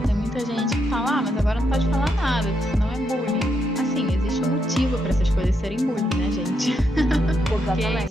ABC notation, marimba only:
X:1
M:4/4
L:1/16
Q:"Swing 16ths" 1/4=89
K:Am
V:1 name="Marimba"
z3 A, D z C3 C E, z2 E, z2 | z3 A, D z C3 C E, z2 E, z2 | z3 A, D z B,3 B, E, z2 E, z2 |]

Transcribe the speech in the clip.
Tem muita gente que fala, ah, mas agora não pode falar nada, porque senão é bullying. Assim, existe um motivo para essas coisas serem bullying, né, gente? porque Exatamente.